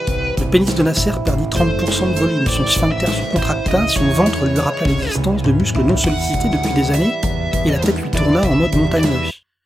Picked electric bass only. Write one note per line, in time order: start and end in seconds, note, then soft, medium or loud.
0.07 0.30 C2 medium
0.37 0.82 C2 medium
0.97 1.20 A#1 medium
1.27 1.49 A1 medium
1.57 2.24 F#1 medium
2.46 2.69 A1 medium
2.76 3.21 A1 medium
3.36 3.59 A1 medium
3.66 3.88 C#2 loud
3.96 4.64 E2 medium
4.85 5.08 C#2 medium
5.15 5.60 C#2 medium
5.74 5.97 A#1 medium
6.04 6.27 E2 medium
6.34 7.02 D2 medium
7.23 7.46 E2 medium
7.54 7.99 E2 medium
8.13 8.36 E2 medium
8.43 8.66 C2 medium
8.73 9.31 E2 medium